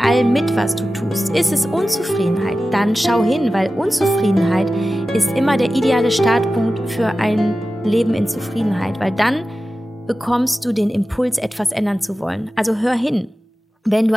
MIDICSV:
0, 0, Header, 1, 2, 480
1, 0, Start_track
1, 0, Key_signature, 0, "minor"
1, 0, Tempo, 703400
1, 26, Time_signature, 6, 3, 24, 8
1, 986, Tempo, 644468
1, 2906, Tempo, 722892
1, 4346, Tempo, 787402
1, 4826, Tempo, 878477
1, 5306, Tempo, 967742
1, 5786, Tempo, 896861
1, 8641, End_track
2, 0, Start_track
2, 0, Title_t, "Nylon-string guitar"
2, 0, Program_c, 0, 24
2, 25, Note_on_c, 0, 45, 55
2, 26, Note_on_c, 0, 67, 74
2, 150, Note_on_c, 0, 55, 39
2, 256, Note_off_c, 0, 67, 0
2, 258, Note_on_c, 0, 64, 55
2, 266, Note_on_c, 0, 52, 37
2, 400, Note_off_c, 0, 52, 0
2, 403, Note_on_c, 0, 53, 36
2, 511, Note_off_c, 0, 55, 0
2, 519, Note_on_c, 0, 55, 38
2, 649, Note_off_c, 0, 64, 0
2, 652, Note_on_c, 0, 61, 38
2, 753, Note_off_c, 0, 55, 0
2, 758, Note_on_c, 0, 73, 71
2, 761, Note_on_c, 0, 55, 39
2, 883, Note_on_c, 0, 52, 38
2, 983, Note_off_c, 0, 55, 0
2, 991, Note_on_c, 0, 55, 42
2, 1106, Note_off_c, 0, 61, 0
2, 1112, Note_off_c, 0, 53, 0
2, 1115, Note_on_c, 0, 61, 35
2, 1210, Note_off_c, 0, 73, 0
2, 1225, Note_off_c, 0, 45, 0
2, 1228, Note_on_c, 0, 58, 35
2, 1229, Note_on_c, 0, 69, 60
2, 1342, Note_off_c, 0, 61, 0
2, 1351, Note_on_c, 0, 61, 34
2, 1459, Note_off_c, 0, 69, 0
2, 1463, Note_off_c, 0, 55, 0
2, 1466, Note_on_c, 0, 67, 67
2, 1468, Note_off_c, 0, 58, 0
2, 1471, Note_off_c, 0, 61, 0
2, 1471, Note_on_c, 0, 45, 53
2, 1476, Note_off_c, 0, 52, 0
2, 1587, Note_on_c, 0, 53, 35
2, 1706, Note_on_c, 0, 57, 35
2, 1830, Note_on_c, 0, 59, 33
2, 1931, Note_off_c, 0, 53, 0
2, 1937, Note_off_c, 0, 57, 0
2, 1940, Note_on_c, 0, 53, 35
2, 2060, Note_off_c, 0, 67, 0
2, 2063, Note_on_c, 0, 62, 38
2, 2174, Note_off_c, 0, 53, 0
2, 2176, Note_on_c, 0, 65, 62
2, 2183, Note_on_c, 0, 53, 39
2, 2292, Note_off_c, 0, 62, 0
2, 2295, Note_on_c, 0, 57, 40
2, 2398, Note_off_c, 0, 53, 0
2, 2407, Note_on_c, 0, 53, 38
2, 2529, Note_off_c, 0, 59, 0
2, 2532, Note_on_c, 0, 62, 37
2, 2651, Note_off_c, 0, 57, 0
2, 2654, Note_on_c, 0, 60, 34
2, 2769, Note_off_c, 0, 62, 0
2, 2778, Note_on_c, 0, 62, 39
2, 2872, Note_off_c, 0, 65, 0
2, 2878, Note_off_c, 0, 45, 0
2, 2895, Note_on_c, 0, 67, 70
2, 2899, Note_off_c, 0, 53, 0
2, 2901, Note_on_c, 0, 45, 55
2, 2903, Note_off_c, 0, 60, 0
2, 2904, Note_off_c, 0, 62, 0
2, 3015, Note_on_c, 0, 55, 41
2, 3123, Note_off_c, 0, 67, 0
2, 3133, Note_on_c, 0, 52, 39
2, 3134, Note_on_c, 0, 64, 62
2, 3243, Note_off_c, 0, 52, 0
2, 3245, Note_on_c, 0, 53, 38
2, 3366, Note_off_c, 0, 55, 0
2, 3374, Note_on_c, 0, 55, 42
2, 3498, Note_on_c, 0, 61, 39
2, 3601, Note_off_c, 0, 55, 0
2, 3604, Note_off_c, 0, 64, 0
2, 3608, Note_on_c, 0, 55, 43
2, 3611, Note_on_c, 0, 73, 75
2, 3731, Note_off_c, 0, 53, 0
2, 3734, Note_on_c, 0, 52, 46
2, 3844, Note_off_c, 0, 55, 0
2, 3852, Note_on_c, 0, 55, 45
2, 3965, Note_off_c, 0, 61, 0
2, 3973, Note_on_c, 0, 61, 42
2, 4074, Note_off_c, 0, 73, 0
2, 4099, Note_on_c, 0, 69, 69
2, 4101, Note_off_c, 0, 55, 0
2, 4104, Note_on_c, 0, 58, 39
2, 4217, Note_off_c, 0, 61, 0
2, 4225, Note_on_c, 0, 61, 42
2, 4317, Note_off_c, 0, 45, 0
2, 4335, Note_off_c, 0, 69, 0
2, 4340, Note_off_c, 0, 52, 0
2, 4343, Note_on_c, 0, 67, 76
2, 4347, Note_off_c, 0, 58, 0
2, 4347, Note_off_c, 0, 61, 0
2, 4347, Note_on_c, 0, 45, 59
2, 4465, Note_on_c, 0, 53, 42
2, 4581, Note_on_c, 0, 57, 40
2, 4702, Note_on_c, 0, 59, 37
2, 4813, Note_off_c, 0, 53, 0
2, 4821, Note_on_c, 0, 53, 41
2, 4935, Note_off_c, 0, 59, 0
2, 4937, Note_on_c, 0, 62, 38
2, 5035, Note_off_c, 0, 67, 0
2, 5040, Note_off_c, 0, 53, 0
2, 5043, Note_on_c, 0, 65, 55
2, 5047, Note_on_c, 0, 53, 41
2, 5167, Note_off_c, 0, 57, 0
2, 5173, Note_on_c, 0, 57, 38
2, 5291, Note_off_c, 0, 53, 0
2, 5298, Note_on_c, 0, 53, 37
2, 5416, Note_off_c, 0, 62, 0
2, 5422, Note_on_c, 0, 62, 32
2, 5543, Note_off_c, 0, 57, 0
2, 5545, Note_on_c, 0, 60, 29
2, 5558, Note_off_c, 0, 45, 0
2, 5564, Note_on_c, 0, 45, 42
2, 5666, Note_off_c, 0, 62, 0
2, 5672, Note_off_c, 0, 53, 0
2, 5672, Note_on_c, 0, 62, 30
2, 5674, Note_on_c, 0, 52, 35
2, 5760, Note_off_c, 0, 65, 0
2, 5771, Note_off_c, 0, 60, 0
2, 5777, Note_on_c, 0, 60, 41
2, 5786, Note_off_c, 0, 62, 0
2, 8045, Note_off_c, 0, 45, 0
2, 8164, Note_off_c, 0, 52, 0
2, 8275, Note_off_c, 0, 60, 0
2, 8641, End_track
0, 0, End_of_file